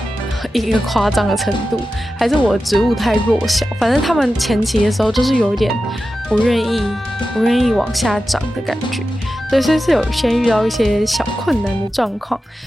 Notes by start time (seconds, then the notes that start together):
Already playing: C2
0.05 G4 E5
0.16 G3 B3 D4 F4 G4 D5, snare, ride
0.31 D2, kick, snare, ride
0.57 D2, snare, ride
0.71 B1 D5, kick, snare, ride
0.88 E5
0.98 snare, ride
1.12 G1 G3 B3 D4 F4 G4 G5, kick, snare, ride
1.29 A5
1.38 G1 G5, snare, ride
1.51 D2, kick, snare, ride
1.78 D2, snare, ride
1.92 E2, kick, ride
2.19 snare, ride
2.33 D2 G3 B3 D4 F4 G4, kick, snare, ride
2.60 snare, ride
2.73 C2 G3 A#3 C4 E4 G4 A#5, kick, ride
2.91 G5
2.99 C2, snare, ride
3.04 D#5
3.14 F2 A#5, kick, snare, ride
3.29 G5
3.41 D#5, snare, ride
3.54 G2 C5, kick, ride
3.81 G2, snare, ride
3.95 E2 G3 A#3 C4 E4 G4, kick, snare, ride
4.22 snare, ride
4.35 C2 G3 A#3 C4 E4 G4, kick, ride
4.62 C2, snare, ride
4.76 G2, kick, snare, ride
5.02 G2, snare, ride
5.16 A2 C6, kick, snare
5.32 snare
5.57 A#2, kick, mid tom
5.70 A#5, mid tom
5.82 G3 A#3 C4 E4 G4, floor tom
5.98 C2 A#5, kick, snare, ride
6.14 G5
6.24 C2 D#5, snare, ride
6.37 F2, snare, ride
6.41 C5
6.55 A#4
6.64 snare, ride
6.69 G4
6.78 G2, kick, snare, ride
6.84 G4
7.05 G2, snare, ride
7.19 E2, snare, ride
7.46 G5, snare, ride
7.60 C2 D#5, kick, snare, ride
7.86 C2, snare, ride
8.00 G2, snare, ride
8.27 G2, kick, snare, ride
8.41 A2 C5, kick, snare, ride
8.56 G4
8.68 D#4, snare, ride
8.81 G2 C4, snare, ride
9.08 snare, ride
9.21 F1, kick, snare, ride
9.26 C6
9.39 G5
9.49 F1, snare, ride
9.54 D#5
9.63 A#1, snare, ride
9.67 C5
9.80 C5
9.89 snare, ride
9.94 G4
10.03 C2, kick, snare, ride
10.08 D#4
10.30 C2, snare, ride
10.44 B1, snare, ride
10.71 D#5, snare, ride
10.85 C2, kick, snare, ride
11.11 C2 A#5, snare, ride
11.25 G2 A#5, snare, ride
11.52 G2, kick, snare, ride
11.66 A2 G5, kick, snare, ride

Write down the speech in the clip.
一个夸张的程度，还是我植物太弱小？反正他们前期的时候就是有一点不愿意、不愿意往下长的感觉，对，所以是有先遇到一些小困难的状况。